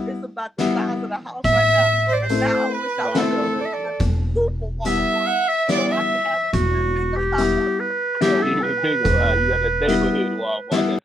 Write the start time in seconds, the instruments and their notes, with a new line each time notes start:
Already playing: upright piano G3 B3 E4
0.58 upright piano G3 B3 E4, snare, closed hi-hat
1.44 upright bass A1, clarinet E5, violin E5, kick, closed hi-hat
2.09 violin C5, clarinet C5
2.13 clarinet D5
2.22 clarinet C5, violin C5
2.29 upright piano A3 C4 E4, closed hi-hat
2.73 violin B4, clarinet B4
3.14 upright piano A3 C4 E4, violin A4, clarinet A4, snare, closed hi-hat
3.61 clarinet D5
3.65 clarinet E5
3.74 clarinet D5
4.00 upright bass E1, kick, closed hi-hat
4.84 upright piano G3 B3 E4, violin E5, clarinet E5, closed hi-hat
5.27 clarinet F#5
5.48 clarinet E5
5.68 upright piano G3 B3 E4, violin D5, clarinet D5, snare, closed hi-hat
5.91 violin E5, clarinet E5
6.53 upright bass E1, clarinet F#4, kick, closed hi-hat
7.17 clarinet G4
7.38 upright piano G3 B3 E4, closed hi-hat
7.80 clarinet B4
8.20 upright piano G3 B3 E4, clarinet G4, snare, closed hi-hat
8.42 clarinet A4
8.63 clarinet B4
9.05 upright bass E1, kick, closed hi-hat
9.87 upright piano G3 B3 E4, closed hi-hat
10.71 upright piano G3 B3 E4, snare, closed hi-hat